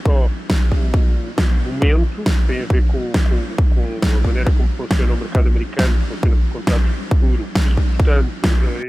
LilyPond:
\new DrumStaff \with { instrumentName = "Drums" } \drummode { \time 4/4 \tempo 4 = 136 bd4 <bd sn>8 bd8 bd4 <bd sn>4 | bd4 <bd sn>4 bd4 <bd sn>4 | bd4 <bd sn>8 bd8 bd4 <bd sn>4 | bd4 <bd sn>4 bd4 <bd sn>4 |
bd4 <bd sn>8 bd8 bd4 <bd sn>4 | }